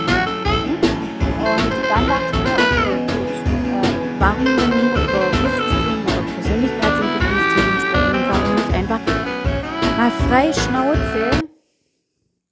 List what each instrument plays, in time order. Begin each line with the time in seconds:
0.07 upright bass A1, steel-string acoustic guitar A2 E3 F#3 A3 C#4 A4, clean electric guitar A2 F#3, tenor saxophone F#4, snare, ride
0.26 clean electric guitar A2 F#3, steel-string acoustic guitar F#3 A3 C#4 A4, tenor saxophone A4, muted upright bass stroke, snare, ride
0.45 upright bass A1, clean electric guitar A2 E3, steel-string acoustic guitar F#3 A3 C#4 A4, tenor saxophone A4, kick, ride
0.64 clean electric guitar A2 E3, steel-string acoustic guitar F#3 A3 C#4 A4, muted upright bass stroke, ride
0.83 upright bass A1, steel-string acoustic guitar A2 E3 F#3 A3 C#4 A4, clean electric guitar A2 F#3, snare, ride
1.01 clean electric guitar A2 F#3, steel-string acoustic guitar F#3 A3 C#4 A4, muted upright bass stroke, ride
1.20 upright bass A1, steel-string acoustic guitar A2 E3 F#3 A3 C#4 A4, clean electric guitar A2 E3, kick, ride
1.38 clean electric guitar A2 E3, steel-string acoustic guitar F#3 A3 C#4 A4, muted upright bass stroke, ride
1.45 tenor saxophone C5
1.57 upright bass A1, steel-string acoustic guitar A2 E3 F#3 A3 C#4 A4, clean electric guitar A2 F#3, tenor saxophone A4, snare, ride
1.70 tenor saxophone C5
1.76 clean electric guitar A2 F#3, steel-string acoustic guitar F#3 A3 C#4 A4, muted upright bass stroke, ride
1.83 tenor saxophone C5
1.95 upright bass A1, clean electric guitar A2 E3, steel-string acoustic guitar F#3 A3 C#4 A4, tenor saxophone A4, kick, ride
2.08 tenor saxophone C5
2.14 clean electric guitar A2 E3, steel-string acoustic guitar F#3 A3 C#4 A4, muted upright bass stroke, ride
2.20 tenor saxophone C5
2.33 upright bass A1, steel-string acoustic guitar A2 E3 F#3 A3 C#4 A4, clean electric guitar A2 F#3, tenor saxophone A4, kick, snare
2.45 tenor saxophone C5, snare
2.51 clean electric guitar A2 F#3, steel-string acoustic guitar F#3 A3 C#4 A4, muted upright bass stroke
2.58 tenor saxophone B4, snare
2.70 upright bass E1, clean electric guitar E2 B2, steel-string acoustic guitar E3 G#3 B3 C#4 G#4, kick, ride
2.89 clean electric guitar E2 B2, steel-string acoustic guitar B3 C#4 G#4, muted upright bass stroke, ride
3.08 upright bass E1, clean electric guitar E2 C#3, steel-string acoustic guitar E3 G#3 B3 C#4 G#4, snare, ride
3.26 clean electric guitar E2 C#3, steel-string acoustic guitar B3 C#4 G#4, ride
3.45 upright bass E1, clean electric guitar E2 B2, steel-string acoustic guitar G#3 B3 C#4 G#4, kick, ride
3.63 clean electric guitar E2 B2, steel-string acoustic guitar B3 C#4 G#4, muted upright bass stroke, ride
3.83 upright bass E1, clean electric guitar E2 C#3, steel-string acoustic guitar E3 G#3 B3 C#4 G#4, snare, ride
4.01 clean electric guitar E2 C#3, steel-string acoustic guitar B3 C#4 G#4, ride
4.20 upright bass D2, steel-string acoustic guitar D3 F#3 B3 F#4 A4, clean electric guitar D3 A3, kick, ride
4.38 clean electric guitar D3 A3, steel-string acoustic guitar B3 F#4 A4, muted upright bass stroke, ride
4.46 tenor saxophone C5
4.57 upright bass D2, steel-string acoustic guitar D3 F#3 B3 F#4 A4, clean electric guitar D3 B3, tenor saxophone A4, snare, ride
4.71 tenor saxophone C5
4.75 clean electric guitar D3 B3, steel-string acoustic guitar B3 F#4 A4, muted upright bass stroke, snare, ride
4.83 tenor saxophone C5
4.94 upright bass D2, clean electric guitar D3 A3, steel-string acoustic guitar F#3 B3 F#4 A4, tenor saxophone A4, kick, ride
5.08 tenor saxophone C5
5.13 clean electric guitar D3 A3, steel-string acoustic guitar B3 F#4 A4, muted upright bass stroke, ride
5.21 tenor saxophone C5
5.32 upright bass G1, steel-string acoustic guitar D3 F#3 B3 F#4 A4, clean electric guitar D3 B3, tenor saxophone A4, kick, snare, ride
5.45 tenor saxophone C5
5.50 clean electric guitar D3 B3, steel-string acoustic guitar B3 F#4 A4, muted upright bass stroke, ride
5.59 tenor saxophone A4
5.70 upright bass A1, steel-string acoustic guitar A2 E3 F#3 A3 C#4 A4, clean electric guitar A2 E3, kick, ride
5.88 clean electric guitar A2 E3, steel-string acoustic guitar F#3 A3 C#4 A4, muted upright bass stroke, ride
6.07 upright bass A1, steel-string acoustic guitar A2 E3 F#3 A3 C#4 A4, clean electric guitar A2 F#3, snare, ride
6.26 clean electric guitar A2 F#3, steel-string acoustic guitar F#3 A3 C#4 A4, muted upright bass stroke, snare, ride
6.44 upright bass D2, clean electric guitar D3 A3, steel-string acoustic guitar F#3 B3 F#4 A4, kick, ride
6.63 clean electric guitar D3 A3, steel-string acoustic guitar B3 F#4 A4, muted upright bass stroke, ride
6.81 upright bass D2, clean electric guitar D3 B3, steel-string acoustic guitar D3 F#3 B3 F#4 A4, tenor saxophone D4, snare, ride
7.00 clean electric guitar D3 B3, steel-string acoustic guitar B3 F#4 A4, tenor saxophone E4, muted upright bass stroke, ride
7.19 upright bass A1, steel-string acoustic guitar A2 E3 F#3 A3 C#4 F#4, clean electric guitar A2 E3, tenor saxophone G4, kick, ride
7.37 clean electric guitar A2 E3, steel-string acoustic guitar F#3 A3 C#4 F#4, muted upright bass stroke, ride
7.56 upright bass A1, steel-string acoustic guitar A2 E3 F#3 A3 C#4 F#4, clean electric guitar A2 F#3, snare, ride
7.75 clean electric guitar A2 F#3, steel-string acoustic guitar F#3 A3 C#4 F#4, muted upright bass stroke, ride
7.93 upright bass E1, clean electric guitar E2 B2, steel-string acoustic guitar G#3 B3 C#4 G#4, tenor saxophone D4, kick, ride
8.12 clean electric guitar E2 B2, steel-string acoustic guitar B3 C#4 G#4, tenor saxophone C4, muted upright bass stroke, ride
8.31 upright bass E1, clean electric guitar E2 C#3, steel-string acoustic guitar E3 G#3 B3 C#4 G#4, tenor saxophone G#3, kick, snare
8.45 snare
8.50 clean electric guitar E2 C#3, steel-string acoustic guitar B3 C#4 G#4, muted upright bass stroke
8.57 snare
8.68 upright bass A1, steel-string acoustic guitar A2 E3 F#3 A3 C#4 F#4, kick, ride
8.86 steel-string acoustic guitar F#3 A3 C#4 F#4, muted upright bass stroke, ride
9.05 upright bass A1, steel-string acoustic guitar A2 E3 F#3 A3 C#4 F#4, tenor saxophone A3, snare, ride
9.24 steel-string acoustic guitar F#3 A3 C#4 F#4, tenor saxophone B3, muted upright bass stroke, ride
9.43 upright bass A1, steel-string acoustic guitar F#3 A3 C#4 F#4, tenor saxophone C#4, kick, ride
9.63 steel-string acoustic guitar F#3 A3 C#4 F#4, tenor saxophone E4, muted upright bass stroke, ride
9.82 upright bass A1, steel-string acoustic guitar A2 E3 F#3 A3 C#4 F#4, snare, ride
10.00 steel-string acoustic guitar F#3 A3 C#4 F#4, muted upright bass stroke, ride
10.19 upright bass A1, steel-string acoustic guitar A2 E3 F#3 A3 C#4 F#4, kick, ride
10.37 steel-string acoustic guitar F#3 A3 C#4 F#4, tenor saxophone C#4, muted upright bass stroke, ride
10.56 upright bass A1, steel-string acoustic guitar A2 E3 F#3 A3 C#4 F#4, tenor saxophone B3, snare, ride
10.74 steel-string acoustic guitar F#3 A3 C#4 F#4, tenor saxophone A3, muted upright bass stroke, ride
10.93 upright bass A1, steel-string acoustic guitar F#3 A3 C#4 F#4, kick, ride
11.11 steel-string acoustic guitar F#3 A3 C#4 F#4, muted upright bass stroke, ride
11.30 upright bass A1, steel-string acoustic guitar A2 E3 F#3 A3 C#4 F#4, kick, snare, ride